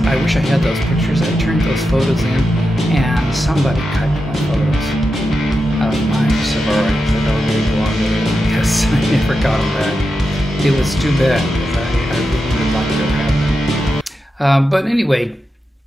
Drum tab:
CC |x---x---x---x---|x---x---x---x---|x---x---x---x---|x---x---x---x---|
SD |----o-------o---|----o-------o---|----o-------o---|----o-------o-o-|
BD |o--o--o-o-----o-|o--o--o-o-----o-|o--o--o-o-----o-|o--o--o-o-------|

CC |x-x-x-x-x-x-x-x-|x-x-x-x-x-x-x-x-|x-x-x-x-x-x-x-x-|x-x-x-x-x-x-x-x-|
SD |----o-------o---|----o-------o---|----o-------o---|----o-------o---|
BD |o-----o-o-o---o-|o-----o-o-o---o-|o-----o-o-o---o-|o-----o-o-o---o-|

CC |x-x-x-x-x-x-x-x-|
SD |----o-------o---|
BD |o-----o-o-o---o-|